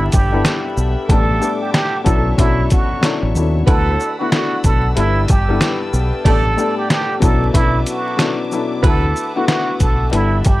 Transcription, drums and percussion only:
0.12 kick, closed hi-hat, shaker
0.45 snare, closed hi-hat
0.77 shaker
1.09 kick, closed hi-hat
1.42 shaker
1.74 snare, closed hi-hat
2.06 kick, closed hi-hat, shaker
2.38 kick, closed hi-hat
2.70 kick, closed hi-hat, shaker
3.03 snare, closed hi-hat
3.35 shaker
3.67 kick, closed hi-hat
4.00 shaker
4.32 snare, closed hi-hat
4.64 kick, closed hi-hat, shaker
4.97 closed hi-hat
5.28 kick, closed hi-hat, shaker
5.61 snare, closed hi-hat
5.93 shaker
6.25 kick, closed hi-hat
6.58 shaker
6.90 snare, closed hi-hat
7.22 kick, closed hi-hat, shaker
7.54 kick, closed hi-hat
7.86 closed hi-hat, shaker
8.19 snare, closed hi-hat
8.52 shaker
8.83 kick, closed hi-hat
9.16 shaker
9.48 snare, closed hi-hat
9.80 kick, closed hi-hat, shaker
10.13 closed hi-hat
10.45 kick, closed hi-hat, shaker

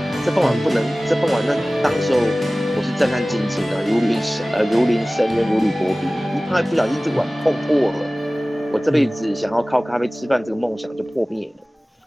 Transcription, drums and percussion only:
0.12 kick, crash
0.41 ride
0.69 snare, ride
1.27 snare, ride
1.84 kick, ride
2.13 ride
2.42 snare, ride
2.99 snare, ride
3.57 kick, crash
3.86 ride
4.14 ride
4.72 snare, ride
5.30 kick, ride
5.59 ride
5.88 ride
6.46 kick
6.65 snare
6.75 kick, crash

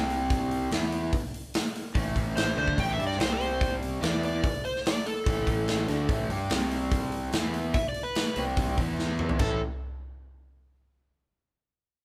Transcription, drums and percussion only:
0.10 open hi-hat
0.30 kick, open hi-hat
0.51 open hi-hat
0.71 snare, open hi-hat
0.92 open hi-hat
1.13 kick, open hi-hat
1.34 open hi-hat
1.54 snare, open hi-hat
1.75 open hi-hat
1.95 kick, open hi-hat
2.16 kick, open hi-hat
2.37 snare, open hi-hat
2.58 high tom
2.68 kick
2.78 kick, open hi-hat
3.00 open hi-hat
3.12 snare
3.20 snare, open hi-hat
3.41 open hi-hat
3.61 kick, open hi-hat
3.82 open hi-hat
4.03 snare, open hi-hat
4.23 open hi-hat
4.44 kick, open hi-hat
4.65 open hi-hat
4.76 snare
4.86 snare, open hi-hat
5.06 open hi-hat
5.26 kick, open hi-hat
5.47 kick, open hi-hat
5.68 snare, open hi-hat
5.88 snare, open hi-hat
6.09 kick, open hi-hat
6.30 open hi-hat
6.50 snare, open hi-hat
6.71 open hi-hat
6.91 kick, open hi-hat
7.12 open hi-hat
7.32 snare, open hi-hat
7.54 open hi-hat
7.74 kick, open hi-hat
7.94 open hi-hat
8.15 snare, open hi-hat
8.36 open hi-hat
8.57 kick, open hi-hat
8.77 kick, open hi-hat
8.99 snare
9.19 mid tom
9.29 floor tom
9.39 kick, crash

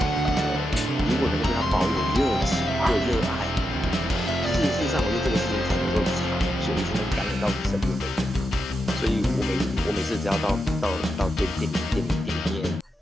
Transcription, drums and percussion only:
0.00 kick, crash
0.28 kick
0.36 snare, crash
0.72 kick, crash
0.99 kick
1.09 snare
1.26 floor tom
1.44 kick, crash
1.71 kick
1.81 snare, crash
2.16 kick, crash
2.42 kick
2.51 snare, crash
2.87 kick, crash
3.13 kick
3.22 snare, crash
3.57 kick, crash
3.84 kick
3.93 snare, crash
4.10 kick, crash
4.28 crash
4.54 kick
4.63 snare, crash
4.99 kick, crash
5.26 kick
5.35 snare, crash
5.70 kick, crash
5.96 kick
6.06 snare, crash
6.41 kick, snare
6.77 snare
6.95 snare
7.12 kick, crash
7.30 open hi-hat
7.47 snare, open hi-hat
7.65 kick, open hi-hat
7.82 kick, open hi-hat
8.00 open hi-hat
8.17 snare, open hi-hat
8.35 kick, open hi-hat
8.52 kick, open hi-hat
8.71 open hi-hat
8.88 snare, open hi-hat
9.06 kick, open hi-hat
9.24 kick, open hi-hat
9.42 open hi-hat
9.60 snare, open hi-hat
9.78 kick, open hi-hat
9.96 open hi-hat
10.14 open hi-hat
10.31 snare, open hi-hat
10.49 kick, open hi-hat
10.67 kick, open hi-hat
10.85 open hi-hat
11.03 snare, open hi-hat
11.21 kick, open hi-hat
11.39 kick, open hi-hat
11.57 open hi-hat
11.75 snare, open hi-hat
11.92 kick, open hi-hat
12.10 kick, snare
12.28 snare
12.46 snare
12.64 snare

